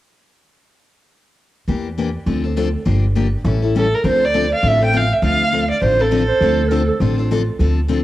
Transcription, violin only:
3.78 A4
3.95 A#4
4.07 C5
4.25 D5
4.55 F5
4.68 E5
4.85 G5
4.96 F5
5.13 E5
5.25 F5
5.71 D5
5.83 C5
6.01 A4

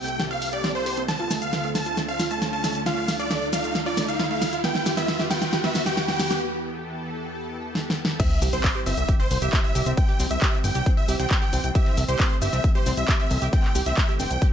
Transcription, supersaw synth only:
Already playing: G5
0.31 F5
0.53 D5
0.75 C5
1.08 A5
1.42 F5
1.75 A5
2.08 F5
2.31 A5
2.53 A5
2.86 F5
3.20 D5
3.53 F5
3.86 D5
4.08 F5
4.31 F5
4.64 G5
4.97 E5
5.31 G5
5.64 E5
5.86 G5
6.08 G5
8.20 E5
8.53 C5
8.86 E5
9.20 C5
9.42 E5
9.64 E5
9.97 G5
10.31 E5
10.64 G5
10.97 E5
11.19 G5
11.42 G5
11.75 E5
12.08 C5
12.42 E5
12.75 C5
12.97 E5
13.20 E5
13.53 G5
13.86 E5
14.20 G5

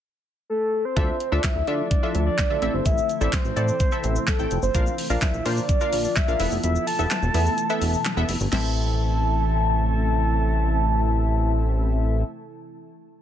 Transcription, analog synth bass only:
0.97 D2
1.32 D2
1.56 D2
1.68 D3
2.15 D2
2.50 D2
2.62 A1
2.74 G1
2.86 A1
3.21 A1
3.45 A1
3.57 A2
4.04 A1
4.39 A1
4.51 F1
4.63 G1
4.75 A#1
5.10 A#1
5.34 A#1
5.46 A#2
5.93 A#1
6.28 A#1
6.40 E1
6.52 F1
6.64 E1
6.99 E1
7.23 E1
7.34 E2
7.81 E1
8.17 E1
8.29 F1
8.41 G1
8.53 A1

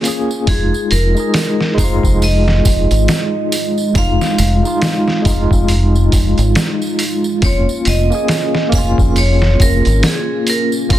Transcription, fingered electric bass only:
0.48 F1
0.92 F1
1.78 F1
2.03 F1
2.65 F1
2.91 G#1
3.95 F1
4.39 F1
5.26 F1
5.51 F1
6.38 G#1
7.43 F1
7.87 F1
8.73 F1
8.98 F1
9.60 F1
9.86 G#1
10.90 F1

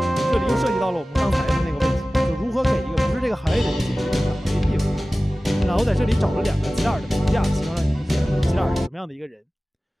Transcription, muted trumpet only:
Already playing: C5
0.49 A#4
1.15 C5
1.32 C5
1.48 C5
1.80 C5
2.15 C5
2.65 C5
2.98 C5

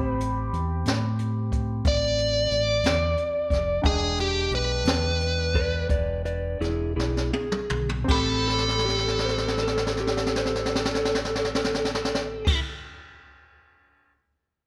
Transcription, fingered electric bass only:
Already playing: A1
0.53 E2
0.85 A2
1.85 A1
2.51 A1
2.83 E2
3.50 F1
3.84 E1
4.51 B1
4.85 E2
5.89 E1
6.60 E1
6.97 B1
7.71 B1
8.08 A1

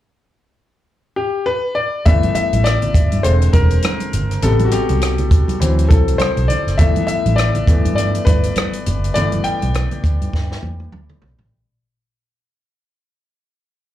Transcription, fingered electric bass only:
2.06 G1
2.53 A1
2.94 G1
3.13 G2
3.24 E1
3.53 E1
4.14 G1
4.43 A1
4.90 C2
5.61 D2
5.91 C2
6.20 muted fingered electric bass stroke
6.37 B1
6.67 F#1
6.79 G1
7.26 A1
7.67 G1
7.85 G2
8.27 G1
8.87 F#1
9.16 G1
9.63 B1
10.04 D2
10.22 G2
10.34 G2
10.63 E2
10.92 D2
11.22 B1
11.38 A1

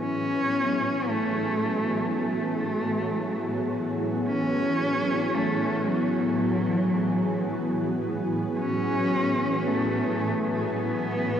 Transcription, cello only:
0.00 C#4
1.09 A3
2.16 A3
4.28 C#4
5.36 A3
5.87 F#3
8.58 C#4
9.68 A3
10.75 B3

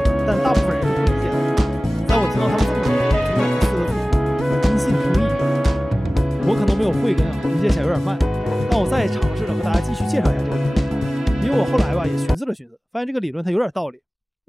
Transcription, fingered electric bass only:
0.05 C#2
0.31 C#3
0.57 C#2
0.82 C#3
0.97 C#3
1.07 G#1
1.33 C#3
1.58 C#2
1.84 A1
2.10 B1
2.34 B2
2.61 B1
2.86 B2
3.00 B2
3.11 F#1
3.36 B2
3.62 B1
3.88 B1
4.13 C#2
4.38 C#3
4.64 C#2
4.90 C#3
5.04 C#3
5.15 G#1
5.41 C#3
5.66 C#2
5.92 B1
6.17 C#2
6.43 C#3
6.68 C#2
6.83 C#2
6.94 C#3
7.18 C#2
7.44 C#3
7.59 C#3
7.70 C#2
7.95 C#3
8.21 G#1
8.46 G#2
8.72 G#1
8.86 G#1
8.97 G#2
9.23 G#1
9.49 G#2
9.63 G#2
9.74 G#1
10.00 G#2
10.26 C#2
10.51 C#3
10.77 C#2
10.91 C#2
11.02 C#3
11.28 C#2
11.53 C#3
11.68 C#3
11.79 C#2
12.04 C#3
12.29 G#1

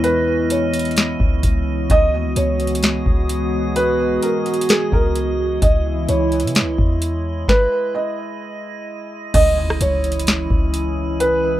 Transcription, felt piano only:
0.04 B4
0.51 C#5
1.91 D#5
2.37 C#5
3.76 B4
4.23 A#4
4.70 G#4
4.93 A#4
5.62 D#5
6.09 C#5
7.49 B4
7.95 D#5
9.34 D#5
9.81 C#5
11.20 B4

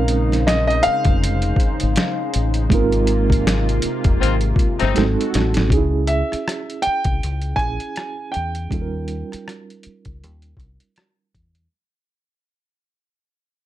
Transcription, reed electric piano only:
Already playing: G#3 C4 C#4 D#4 A#4
2.69 G#3 A#3 D#4
2.74 C4 F4 A#4
4.94 G#3 A3 D#4 F#4 A4
5.01 C4
5.69 C#4 D#4
5.73 E4 G#4
7.58 C#4 E4 G#4
8.70 G3 C#4 D#4 F4
8.74 A4
8.81 A#4

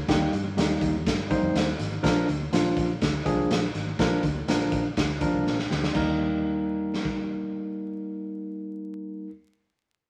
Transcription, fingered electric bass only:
0.09 D#2
0.32 G2
0.57 D#2
0.81 D#2
1.06 G2
1.42 F2
1.54 D#2
1.79 G#1
2.04 A#1
2.28 D2
2.53 A#1
2.77 A#1
3.02 D2
3.26 C2
3.50 A#1
3.75 G#1
3.99 A#1
4.23 D2
4.48 A#1
4.72 A#1
4.97 D2
5.34 C2
5.46 A#1
5.70 D2
5.95 D#2

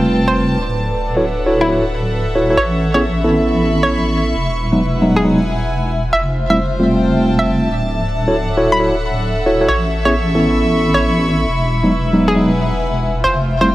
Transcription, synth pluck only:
0.28 C5
1.61 E4
2.57 C#5
2.94 C#5
3.83 C#5
5.16 G#4
6.13 E5
6.50 E5
7.39 E5
8.72 B5
9.68 C#5
10.05 C#5
10.94 C#5
12.28 G#4
13.24 C5
13.61 C5

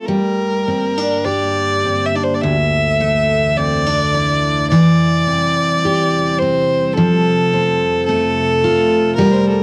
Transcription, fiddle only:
0.05 A#4
1.24 D5
2.06 E5
2.15 D5
2.24 C5
2.34 D5
2.41 E5
3.58 D5
4.69 D5
6.39 C5
6.94 A4
8.05 A4
9.15 A#4
9.31 A#4 C5
9.47 A4 A#4

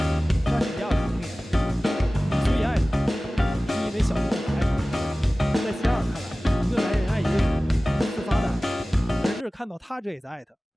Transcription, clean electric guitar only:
0.00 C#4 F4 G4 D#5
0.30 muted clean electric guitar stroke
0.46 C#4 F4 G4 D#5
0.60 muted clean electric guitar stroke
0.77 muted clean electric guitar stroke
0.91 C#4 F4 G4 D#5
1.07 muted clean electric guitar stroke
1.23 muted clean electric guitar stroke
1.39 muted clean electric guitar stroke
1.54 C#4 F4 G4 D#5
1.71 muted clean electric guitar stroke
1.84 C#4 F4 G4 D#5
2.15 muted clean electric guitar stroke
2.32 C#4 F4 G4 D#5
2.46 C#4 F4 G4 D#5
2.77 muted clean electric guitar stroke
2.93 C#4 F4 G4 D#5
3.24 muted clean electric guitar stroke
3.39 C#4 F4 G4 F5
3.54 muted clean electric guitar stroke
3.69 C#4 F4 G4 D#5
4.00 muted clean electric guitar stroke
4.16 C#4 F4 G4 D#5
4.31 muted clean electric guitar stroke
4.46 muted clean electric guitar stroke
4.61 C#4 F4 G4 D#5
4.78 muted clean electric guitar stroke
4.93 C#4 F4 G4 D#5
5.24 muted clean electric guitar stroke
5.40 C#4 F4 G4 D#5
5.55 muted clean electric guitar stroke
5.70 muted clean electric guitar stroke
5.84 C#4 F4 G4 D#5
6.01 muted clean electric guitar stroke
6.14 muted clean electric guitar stroke
6.31 muted clean electric guitar stroke
6.45 C#4 F4 G4 D#5
6.62 muted clean electric guitar stroke
6.77 C#4 F4 G4 D#5
7.09 muted clean electric guitar stroke
7.25 C#4 F4 G4 D#5
7.38 C#4 F4 G4 D#5
7.70 muted clean electric guitar stroke
7.86 C#4 F4 G4 D#5
8.00 muted clean electric guitar stroke
8.17 muted clean electric guitar stroke
8.32 C#4 F4 G4 F5
8.48 muted clean electric guitar stroke
8.63 C#4 F4 G4 D#5
8.93 muted clean electric guitar stroke
9.09 C#4 F4 G4 D#5
9.24 muted clean electric guitar stroke

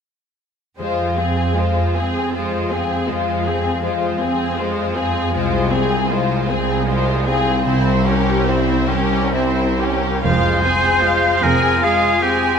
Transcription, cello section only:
0.78 F2
1.97 F2
3.09 F2
4.22 F2
5.35 C2
6.49 C2
7.65 C2
8.90 C2
10.25 F2
11.41 F2

